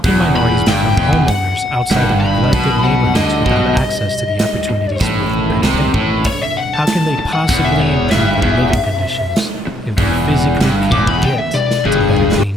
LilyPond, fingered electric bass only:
\new Staff \with { instrumentName = "Fingered electric bass" } { \clef bass \time 4/4 \key a \major \tempo 4 = 96 e,,4 g,,8 e,,8 r4 g,,4 | b,,4 d,8 b,,8 r2 | a,,4 c,8 a,,8 r2 | e,,4 g,,8 e,,8 r2 |
e,,4 g,,8 e,,8 r4 g,,4 | }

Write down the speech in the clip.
can minorities become homeowners outside of neglected neighborhoods without access to the opportunities with better pay? How can they possibly improve their living conditions if they physically can't get to better paying